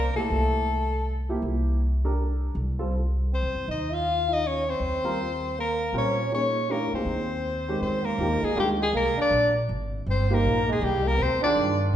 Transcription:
Already playing: upright bass C2, trombone A#3, soprano saxophone A#4
0.15 upright piano A#2 F3 E4 G4, trombone A3, soprano saxophone A4, muted upright bass stroke
0.30 upright bass C2
1.29 upright piano F3 A#3 E4 G4
1.42 upright bass C2
2.05 upright piano D4 G4 A4 A#4
2.55 upright bass C2
2.79 upright piano G3 C4 F4 A4
3.32 trombone C4, soprano saxophone C5
3.43 upright bass D2
3.55 upright bass C2
3.68 upright bass D#2, trombone D#4, soprano saxophone D#5
3.93 trombone F4, soprano saxophone F5
4.31 trombone D#4, soprano saxophone D#5
4.46 trombone C#4, soprano saxophone C#5
4.69 trombone C4, soprano saxophone C5
4.80 upright bass D#2
5.04 upright piano G3 C4 F4 A#4
5.59 trombone A#3, soprano saxophone A#4
5.93 upright bass A#2, upright piano G3 C4 F4 A#4, trombone C#4
5.98 soprano saxophone C#5
6.31 upright piano F3 A#3 D#4 G#4, trombone C#4, soprano saxophone C#5
6.69 upright piano E3 A3 D4 G4, trombone A#3, soprano saxophone A#4
6.93 upright piano F3 A#3 D#4 G#4, trombone C4, soprano saxophone C5, muted upright bass stroke
7.05 upright bass D#2
7.68 upright piano D#3 G#3 C#4 G4
7.81 upright bass E2, trombone C4, soprano saxophone C5
8.05 trombone A#3, soprano saxophone A#4
8.18 upright bass D#2, upright piano F3 A#3 D#4 G4
8.42 trombone G#3, soprano saxophone G#4, muted upright bass stroke
8.55 upright bass D2, upright piano D#3 G#3 D4 F4, trombone G3
8.60 soprano saxophone G4
8.80 trombone G#3, soprano saxophone G#4
8.93 upright bass C2, trombone A#3
8.97 soprano saxophone A#4
9.16 trombone D4, muted upright bass stroke
9.21 soprano saxophone D5
9.30 upright bass A#1
9.69 upright bass G#1
10.06 upright bass G1, trombone C4
10.11 soprano saxophone C5
10.30 upright piano F3 A#3 D#4 G4, trombone A#3, soprano saxophone A#4
10.44 upright bass A#1
10.69 trombone G#3, soprano saxophone G#4
10.81 upright bass C2, trombone G3, soprano saxophone G4
11.06 trombone A#3, soprano saxophone A#4
11.19 upright bass D2, trombone C4, soprano saxophone C5
11.42 upright piano D#3 D4 F4 G#4, trombone D4, soprano saxophone D5
11.56 upright bass G2

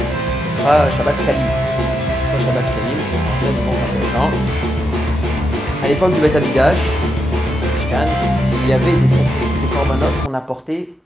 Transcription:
Already playing: picked electric bass C2, distorted electric guitar C3 G3 C4 E4 G4 C5, lead electric guitar D5
0.11 picked electric bass A1, overdriven electric guitar G3 C4, lead electric guitar C5
0.16 overdriven electric guitar C3
0.28 picked electric bass C2, kick, open hi-hat
0.41 picked electric bass A1, distorted electric guitar G3 C4 E4 G4 C5
0.45 distorted electric guitar C3
0.56 picked electric bass G1, distorted electric guitar C3 G3 C4 E4 G4 C5, lead electric guitar E5, snare, open hi-hat
0.71 picked electric bass E2, lead electric guitar D5, kick
0.86 picked electric bass C2, distorted electric guitar C3 G3 C4 E4 G4 C5, kick, open hi-hat
1.02 picked electric bass C2
1.17 picked electric bass C2, lead electric guitar C5, snare, open hi-hat
1.32 picked electric bass C2, overdriven electric guitar C3 G3 C4, lead electric guitar E5
1.48 picked electric bass C2, kick, open hi-hat
1.62 picked electric bass G1, distorted electric guitar C3 G3 C4 E4 G4 C5
1.76 picked electric bass C2, distorted electric guitar C3 G3 C4 E4, snare, open hi-hat
1.81 distorted electric guitar G4 C5
1.93 picked electric bass A2, kick
2.08 picked electric bass C2, distorted electric guitar C3 G3 C4 E4 G4 C5, kick, open hi-hat
2.22 picked electric bass C2
2.36 picked electric bass C2, snare, open hi-hat
2.51 picked electric bass A1, overdriven electric guitar G3 C4
2.55 overdriven electric guitar C3
2.67 picked electric bass C2, kick, snare
2.81 picked electric bass A1, distorted electric guitar C4 E4 G4 C5
2.85 distorted electric guitar C3 G3
2.95 picked electric bass G1, distorted electric guitar C3 G3 C4 E4, snare
3.00 distorted electric guitar G4 C5
3.11 picked electric bass E2, snare
3.26 picked electric bass C2, distorted electric guitar C3 G3 C4 E4 G4 C5, kick, crash
3.41 picked electric bass C2, distorted electric guitar C3 G3, lead electric guitar D5, snare
3.56 picked electric bass C2, distorted electric guitar C3 G3, kick, ride
3.72 picked electric bass C2, distorted electric guitar C3 G3 C4, snare
3.86 picked electric bass C2, distorted electric guitar C3 G3, lead electric guitar B4, kick, ride
4.02 distorted electric guitar C3 G3 C4, lead electric guitar C5, snare
4.17 picked electric bass C2, distorted electric guitar C3 G3, lead electric guitar C5, kick, ride
4.31 picked electric bass C2, distorted electric guitar C3 G3, lead electric guitar A4, snare
4.47 picked electric bass D1, distorted electric guitar D2 A2 D3 A3 F#4, lead electric guitar A4, kick, ride
4.62 picked electric bass D1, distorted electric guitar D2 A2, snare
4.77 picked electric bass D1, distorted electric guitar D2 A2, kick, ride
4.92 picked electric bass D1, distorted electric guitar D2 A2 D3, snare
5.07 picked electric bass D1, distorted electric guitar D2 A2, kick, ride
5.21 picked electric bass D1, distorted electric guitar D2 A2 D3, snare
5.36 picked electric bass D1, distorted electric guitar D2 A2, kick, ride
5.51 picked electric bass G1, distorted electric guitar G2 D3 G3 B3 D4 G4, snare
5.66 picked electric bass G1, distorted electric guitar G2 D3 G3, kick, ride
5.82 picked electric bass G1, distorted electric guitar G2 D3, lead electric guitar D5, snare
5.97 picked electric bass G1, distorted electric guitar G2 D3, kick, ride
6.11 picked electric bass G1, distorted electric guitar G2 D3 G3, snare
6.27 picked electric bass G1, distorted electric guitar G2 D3, lead electric guitar B4, kick, ride
6.41 distorted electric guitar G2 D3 G3, lead electric guitar D5, snare
6.56 picked electric bass C#2, distorted electric guitar G2 D3, lead electric guitar D5, kick, ride
6.71 picked electric bass D1, distorted electric guitar D2 A2 D3 A3 F#4, lead electric guitar A4, snare
6.86 picked electric bass D1, distorted electric guitar D2 A2 D3, lead electric guitar A4, kick, ride
7.01 picked electric bass D1, distorted electric guitar D2 A2, snare
7.17 picked electric bass D1, distorted electric guitar D2 A2, kick, ride
7.31 picked electric bass D1, distorted electric guitar D2 A2 D3, snare
7.46 picked electric bass D1, distorted electric guitar D2 A2, lead electric guitar A4, kick, ride
7.62 picked electric bass D1, distorted electric guitar D2 A2 D3, lead electric guitar C5, snare
7.77 picked electric bass D1, distorted electric guitar D2 A2, lead electric guitar D5, kick, snare
7.91 picked electric bass D1, distorted electric guitar D2 A2, lead electric guitar F5, snare
8.07 picked electric bass C2, distorted electric guitar C3 G3 C4 E4 G4 C5, kick, crash
8.22 picked electric bass C2, distorted electric guitar C3 G3, snare
8.36 picked electric bass C2, distorted electric guitar C3 G3, lead electric guitar D5, kick, ride
8.51 picked electric bass C2, distorted electric guitar C3 G3 C4, lead electric guitar A4, snare
8.66 picked electric bass C2, distorted electric guitar C3 G3, lead electric guitar G4, kick, ride
8.80 distorted electric guitar C3 G3 C4, snare
8.96 picked electric bass C2, distorted electric guitar C3 G3, kick, ride
9.10 picked electric bass E1, distorted electric guitar C3 G3, lead electric guitar D5, snare
9.25 picked electric bass D1, distorted electric guitar D2 A2 D3 A3 F#4, lead electric guitar A5, kick, ride
9.40 picked electric bass D1, distorted electric guitar D2 A2, lead electric guitar C6, snare
9.55 picked electric bass D1, distorted electric guitar D2 A2, kick, ride
9.70 picked electric bass D1, distorted electric guitar D2 A2 D3, lead electric guitar D6, snare
9.85 picked electric bass D1, distorted electric guitar D2 A2, lead electric guitar D6, kick, ride
9.99 picked electric bass D1, distorted electric guitar D2 A2 D3, snare
10.14 picked electric bass D1, distorted electric guitar D2 A2, kick, ride

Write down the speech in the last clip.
ce sera Shabbat Shkalim. C'est quoi Shabbat Shkalim? C'est une parenthèse, mais bon, c'est intéressant. À l'époque du Beth du Mishkan, il y avait des sacrifices, des corbanotes qu'on apportait